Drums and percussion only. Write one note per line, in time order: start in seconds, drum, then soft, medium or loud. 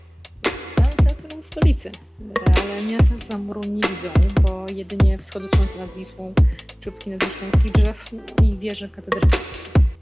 0.25 closed hi-hat medium
0.46 snare loud
0.46 clap medium
0.77 kick loud
0.77 closed hi-hat medium
0.84 closed hi-hat medium
0.92 closed hi-hat medium
0.99 kick loud
1.09 closed hi-hat medium
1.30 closed hi-hat medium
1.52 closed hi-hat medium
1.62 kick medium
1.62 closed hi-hat medium
1.94 closed hi-hat medium
2.36 cross-stick medium
2.46 kick medium
2.46 closed hi-hat soft
2.53 snare loud
2.53 clap loud
2.53 closed hi-hat medium
2.60 closed hi-hat medium
2.68 closed hi-hat medium
2.78 open hi-hat medium
2.89 closed hi-hat medium
2.99 kick loud
2.99 closed hi-hat medium
3.21 closed hi-hat medium
3.31 closed hi-hat medium
3.63 closed hi-hat medium
3.84 snare loud
3.84 clap medium
4.15 kick loud
4.15 closed hi-hat medium
4.23 closed hi-hat medium
4.30 closed hi-hat medium
4.37 kick loud
4.47 closed hi-hat medium
4.68 closed hi-hat medium
4.90 closed hi-hat medium
5.00 kick medium
5.00 closed hi-hat medium
5.32 closed hi-hat medium
5.53 kick loud
5.53 snare medium
6.37 kick loud
6.37 closed hi-hat medium
6.59 closed hi-hat medium
6.69 closed hi-hat medium
7.01 closed hi-hat medium
7.22 snare loud
7.22 clap medium
7.53 kick loud
7.53 closed hi-hat medium
7.61 closed hi-hat medium
7.68 closed hi-hat medium
7.75 kick loud
7.85 closed hi-hat medium
8.06 closed hi-hat medium
8.28 closed hi-hat medium
8.38 kick medium
8.38 closed hi-hat medium
8.70 closed hi-hat medium
9.12 cross-stick loud
9.22 kick loud
9.22 closed hi-hat soft
9.30 snare loud
9.30 clap loud
9.30 closed hi-hat medium
9.37 closed hi-hat medium
9.44 closed hi-hat medium
9.54 open hi-hat medium
9.65 closed hi-hat medium
9.75 kick loud
9.75 closed hi-hat medium